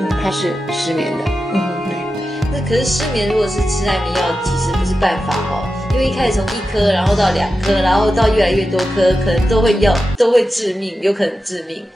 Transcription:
Already playing: steel-string acoustic guitar G#3 D#4 G#4, clean electric guitar A#4
0.09 steel-string acoustic guitar C#3, clean electric guitar G#4, kick
0.39 steel-string acoustic guitar D#4
0.68 clean electric guitar F4, steel-string acoustic guitar G#4
0.98 steel-string acoustic guitar D#4, clean electric guitar D#4
1.26 clean electric guitar F4, steel-string acoustic guitar G#4, kick
1.55 steel-string acoustic guitar D#4, clean electric guitar F4
1.85 steel-string acoustic guitar G#4
2.14 steel-string acoustic guitar D#4
2.42 upright bass F#1, steel-string acoustic guitar F#3, kick
2.71 steel-string acoustic guitar F#4
2.87 upright bass F1
3.00 steel-string acoustic guitar G#4, clap
3.28 steel-string acoustic guitar F#4, clean electric guitar F#4
3.58 upright bass F#1, steel-string acoustic guitar G#4, kick
3.86 upright bass A#1, steel-string acoustic guitar F#4, clean electric guitar G#4
4.16 steel-string acoustic guitar G#4, clean electric guitar A#4, clap
4.46 upright bass F1, steel-string acoustic guitar F#4
4.74 upright bass F#1, steel-string acoustic guitar F#3, clean electric guitar G#4, kick
5.03 clean electric guitar C#5
5.17 upright bass F#1
5.32 steel-string acoustic guitar G#4, clap
5.62 upright bass A#1, steel-string acoustic guitar F#4
5.90 steel-string acoustic guitar G#4, kick
6.04 upright bass F#2
6.19 upright bass F#1, steel-string acoustic guitar F#4
6.34 upright bass G#1
6.49 steel-string acoustic guitar G#4, muted upright bass stroke, clap
6.64 upright bass F#1
6.78 upright bass F#2, steel-string acoustic guitar F#4
7.06 upright bass F#1, steel-string acoustic guitar F#3, kick, crash
7.37 steel-string acoustic guitar F#4
7.51 upright bass G#1
7.64 steel-string acoustic guitar C#4, clap
7.95 steel-string acoustic guitar F#4
8.22 upright bass F#1, steel-string acoustic guitar C#4, kick
8.52 upright bass A#1, steel-string acoustic guitar F#4
8.80 steel-string acoustic guitar C#4, clap
9.10 upright bass F1, steel-string acoustic guitar F#4
9.38 upright bass F#1, steel-string acoustic guitar F#3, kick
9.66 steel-string acoustic guitar F#4, tambourine
9.82 upright bass F#1
9.96 steel-string acoustic guitar C#4, clap

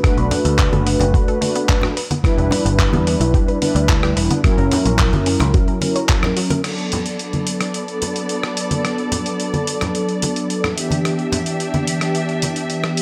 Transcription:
0.03 analog polysynth A3 D4 F#4 B4, synth arpeggio sound A3, muted picked electric bass stroke, kick, cross-stick, closed hi-hat
0.17 picked electric bass B1, synth arpeggio sound B3, closed hi-hat
0.31 synth arpeggio sound D4, open hi-hat, low conga
0.45 picked electric bass D2, synth arpeggio sound A3, closed hi-hat
0.59 synth arpeggio sound A4, kick, clap, closed hi-hat
0.73 picked electric bass F#1, synth arpeggio sound A3, closed hi-hat, high conga
0.87 synth arpeggio sound B3, open hi-hat
0.99 picked electric bass F#1, synth arpeggio sound D4, closed hi-hat, low conga
1.14 synth arpeggio sound F#4, kick, closed hi-hat
1.28 synth arpeggio sound A4, closed hi-hat
1.41 analog polysynth A3 D4 F#4 B4, synth arpeggio sound A3, open hi-hat, high conga
1.55 synth arpeggio sound B3, closed hi-hat
1.69 synth arpeggio sound D4, kick, clap, closed hi-hat
1.81 synth arpeggio sound F#4, cross-stick, closed hi-hat, low conga
1.97 synth arpeggio sound B4, open hi-hat
2.11 synth arpeggio sound B3, closed hi-hat, high conga
2.23 analog polysynth G3 D4 E4 B4, synth arpeggio sound B3, muted picked electric bass stroke, kick, cross-stick, closed hi-hat
2.38 picked electric bass E1, synth arpeggio sound D4, closed hi-hat
2.51 synth arpeggio sound E4, open hi-hat, low conga
2.65 picked electric bass G1, synth arpeggio sound B3, closed hi-hat
2.79 synth arpeggio sound B4, kick, clap, closed hi-hat
2.93 picked electric bass E2, synth arpeggio sound B3, closed hi-hat, high conga
3.07 synth arpeggio sound D4, open hi-hat
3.20 picked electric bass B1, synth arpeggio sound E4, closed hi-hat
3.34 synth arpeggio sound G4, kick, closed hi-hat
3.48 synth arpeggio sound B4, closed hi-hat
3.61 analog polysynth G3 D4 E4 B4, synth arpeggio sound B3, open hi-hat, high conga
3.75 picked electric bass D2, synth arpeggio sound D4, closed hi-hat
3.89 synth arpeggio sound E4, kick, clap, closed hi-hat
4.03 synth arpeggio sound G4, cross-stick, closed hi-hat
4.16 picked electric bass E1, synth arpeggio sound B4, open hi-hat
4.31 synth arpeggio sound B3, closed hi-hat, high conga
4.43 analog polysynth F#3 C#4 E4 A#4, synth arpeggio sound A#3, muted picked electric bass stroke, kick, cross-stick, closed hi-hat
4.58 picked electric bass F#1, synth arpeggio sound C#4, closed hi-hat
4.71 synth arpeggio sound E4, open hi-hat, low conga
4.86 picked electric bass A#1, synth arpeggio sound A#3, closed hi-hat
4.99 synth arpeggio sound A#4, kick, clap, closed hi-hat
5.13 picked electric bass F#2, synth arpeggio sound A#3, closed hi-hat, high conga
5.26 synth arpeggio sound C#4, open hi-hat
5.40 picked electric bass C#2, synth arpeggio sound E4, cross-stick, closed hi-hat, low conga
5.54 synth arpeggio sound F#4, kick, closed hi-hat
5.68 synth arpeggio sound A#4, closed hi-hat
5.81 analog polysynth F#3 C#4 E4 A#4, synth arpeggio sound C#4, open hi-hat, high conga
5.96 synth arpeggio sound C#5, closed hi-hat
6.09 synth arpeggio sound F#4, kick, clap, closed hi-hat
6.23 synth arpeggio sound C#4, cross-stick, closed hi-hat, low conga
6.37 synth arpeggio sound F#4, open hi-hat
6.50 synth arpeggio sound A#4, closed hi-hat, high conga
6.64 analog polysynth F#3 B3 D4 A4, string section B3 A4 D5, cross-stick, closed hi-hat, crash
6.78 closed hi-hat
6.92 closed hi-hat, low conga
7.06 closed hi-hat
7.19 closed hi-hat
7.33 closed hi-hat, high conga
7.47 closed hi-hat
7.61 cross-stick, closed hi-hat
7.74 closed hi-hat
7.88 closed hi-hat
8.02 closed hi-hat, muted conga, high conga
8.16 closed hi-hat
8.29 closed hi-hat
8.43 cross-stick, closed hi-hat
8.57 closed hi-hat
8.71 closed hi-hat, high conga
8.85 cross-stick, closed hi-hat
8.98 closed hi-hat
9.12 closed hi-hat, low conga
9.26 closed hi-hat
9.40 closed hi-hat
9.54 closed hi-hat, high conga
9.67 closed hi-hat
9.81 cross-stick, closed hi-hat, low conga
9.95 closed hi-hat
10.09 closed hi-hat
10.22 closed hi-hat, muted conga, high conga
10.36 closed hi-hat
10.50 closed hi-hat
10.64 cross-stick, closed hi-hat, low conga
10.77 analog polysynth E3 B3 D4 G4, string section D4 G4 E5, closed hi-hat
10.91 closed hi-hat, high conga
11.05 cross-stick, closed hi-hat
11.19 closed hi-hat
11.32 closed hi-hat, low conga
11.46 closed hi-hat
11.60 closed hi-hat
11.74 closed hi-hat, high conga
11.87 closed hi-hat
12.01 cross-stick, closed hi-hat
12.15 closed hi-hat
12.29 closed hi-hat
12.42 closed hi-hat, muted conga, high conga
12.56 closed hi-hat
12.70 closed hi-hat
12.84 cross-stick, closed hi-hat
12.97 closed hi-hat

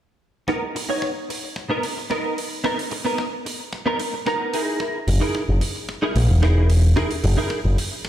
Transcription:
0.48 clean electric guitar B3 D#4 A#4, kick
0.75 muted clean electric guitar stroke, open hi-hat
0.89 clean electric guitar B3 D#4 C#5
1.02 kick
1.29 muted clean electric guitar stroke, open hi-hat
1.56 kick
1.70 clean electric guitar B3 D#4 A#4
1.83 open hi-hat
1.97 muted clean electric guitar stroke
2.10 clean electric guitar B3 D#4 A#4, kick
2.38 open hi-hat
2.64 clean electric guitar B3 D#4 A#4, kick
2.79 open hi-hat
2.91 muted clean electric guitar stroke, open hi-hat
3.05 clean electric guitar B3 D#4 A#4
3.18 kick
3.45 muted clean electric guitar stroke, open hi-hat
3.73 kick
3.86 clean electric guitar B3 D#4 A#4
4.00 open hi-hat
4.13 muted clean electric guitar stroke
4.26 clean electric guitar B3 D#4 A#4 A#5, kick
4.53 clean electric guitar D#4 E4 G#4 A#4, open hi-hat
4.80 kick
5.08 picked electric bass F#1, muted clean electric guitar stroke, open hi-hat
5.21 clean electric guitar D#4 E4 G#4 A#4
5.35 kick
5.49 picked electric bass F#1
5.61 muted clean electric guitar stroke, open hi-hat
5.89 kick
6.02 clean electric guitar D#4 E4 G#4 A#4
6.16 picked electric bass A#1, open hi-hat
6.29 picked electric bass E1, muted clean electric guitar stroke
6.42 clean electric guitar D#4 E4 G#4 A#4, kick
6.70 open hi-hat
6.96 clean electric guitar D#4 E4 G#4 A#4, kick
7.11 open hi-hat
7.24 picked electric bass F#1, muted clean electric guitar stroke, open hi-hat
7.37 clean electric guitar D#4 E4 G#4 A#4
7.50 kick
7.65 picked electric bass F#1
7.77 muted clean electric guitar stroke, open hi-hat
8.05 kick

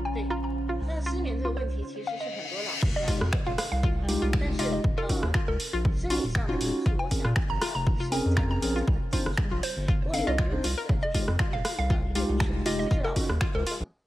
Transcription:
Already playing: analog synth bass A#1, ambient pad C#4 C5
0.05 synth pluck G#5
0.30 synth arpeggio sound F4, synth pluck A#5
0.44 synth pluck A#5
0.69 synth arpeggio sound F4
0.81 analog synth bass C2
1.06 synth arpeggio sound F4
1.45 synth arpeggio sound F4
1.57 synth pluck C5
1.82 reverse cymbal
2.07 synth pluck F5
2.20 synth pluck D#5
2.83 analog synth bass F1, kick, crash, impact
2.96 synth pluck D#5
3.08 tine electric piano G#3 D#4 F4 G4, synth arpeggio sound F4, kick, open hi-hat
3.21 analog synth bass F2, cross-stick
3.33 finger snap, kick
3.46 analog synth bass D#1, synth arpeggio sound F4, synth pluck F5
3.58 synth pluck F5, cross-stick, open hi-hat
3.71 analog synth bass C2, synth pluck F5
3.83 synth arpeggio sound F4, kick
4.08 tine electric piano G#3 D#4 F4 G4, open hi-hat
4.22 analog synth bass C2, synth arpeggio sound F4
4.33 finger snap, kick
4.59 analog synth bass F1, tine electric piano G#3 D#4 F4 G4, synth arpeggio sound F4, synth pluck D#5, open hi-hat
4.73 synth pluck D#5
4.84 analog synth bass D#1, kick
4.98 synth arpeggio sound F4, synth pluck A#4
5.09 tine electric piano C#4 D#4 F4 F#4, kick, open hi-hat
5.23 analog synth bass D#2, cross-stick
5.34 synth arpeggio sound F4, finger snap, kick
5.48 analog synth bass C#2, synth pluck A#4
5.60 open hi-hat
5.73 analog synth bass A#1, synth arpeggio sound F4
5.85 kick
6.10 tine electric piano C#4 D#4 F4 F#4, synth arpeggio sound F4, open hi-hat
6.24 analog synth bass D#1
6.35 finger snap, kick
6.49 tine electric piano C#4 D#4 F4 F#4, synth arpeggio sound F4
6.61 analog synth bass D#1, open hi-hat
6.86 analog synth bass A#1, synth arpeggio sound F4, kick
6.99 synth pluck G#5
7.11 tine electric piano C4 C#4 G#4 A#4, kick, open hi-hat
7.25 analog synth bass A#2, synth arpeggio sound F4, cross-stick
7.36 finger snap, kick
7.50 analog synth bass G#1, synth pluck A#5
7.61 synth arpeggio sound F4, synth pluck A#5, cross-stick, open hi-hat
7.75 analog synth bass F1, synth pluck A#5
7.87 kick
8.00 synth arpeggio sound F4
8.12 tine electric piano C4 C#4 G#4 A#4, synth pluck G#5, open hi-hat
8.25 analog synth bass F2
8.37 synth arpeggio sound F4, synth pluck A#5, finger snap, kick
8.51 synth pluck A#5
8.62 analog synth bass A#1, tine electric piano C4 C#4 G#4 A#4, open hi-hat
8.76 synth arpeggio sound F4
8.88 analog synth bass C2, kick
9.12 tine electric piano C4 D4 D#4 C5, synth arpeggio sound F4, kick, open hi-hat
9.26 analog synth bass G1, cross-stick
9.37 finger snap, kick
9.51 analog synth bass A#1, synth arpeggio sound F4
9.63 synth pluck C5, open hi-hat
9.77 analog synth bass G1
9.88 synth arpeggio sound F4, kick
10.13 tine electric piano C4 D4 D#4 A4, synth pluck F5, open hi-hat
10.27 analog synth bass C2, synth arpeggio sound F4, synth pluck D#5
10.38 synth arpeggio sound F4, finger snap, kick
10.52 tine electric piano C4 D4 D#4 C5
10.64 analog synth bass C2, synth arpeggio sound F4, open hi-hat
10.78 synth arpeggio sound A#4
10.89 analog synth bass F1, kick
11.03 synth pluck D#5
11.14 tine electric piano G#3 D#4 F4 G4, synth arpeggio sound F4, kick, open hi-hat
11.28 analog synth bass F2, cross-stick
11.39 synth arpeggio sound F4, finger snap, kick
11.53 analog synth bass D#1, synth pluck F5
11.65 synth pluck F5, cross-stick, open hi-hat
11.78 analog synth bass C2, synth pluck F5
11.90 synth arpeggio sound F4, kick
12.15 tine electric piano G#3 D#4 F4 G4, synth arpeggio sound F4, open hi-hat
12.29 analog synth bass C2
12.40 finger snap, kick
12.65 analog synth bass F1, tine electric piano G#3 D#4 F4 G4, synth arpeggio sound F4, synth pluck D#5, open hi-hat
12.79 synth pluck D#5
12.91 analog synth bass D#1, synth arpeggio sound F4, kick
13.04 synth pluck A#4
13.16 tine electric piano C#4 D#4 F4 F#4, kick, open hi-hat
13.30 analog synth bass D#2, cross-stick
13.41 synth arpeggio sound F4, finger snap, kick
13.55 analog synth bass C#2, synth pluck A#4
13.67 synth arpeggio sound F4, open hi-hat
13.80 analog synth bass A#1

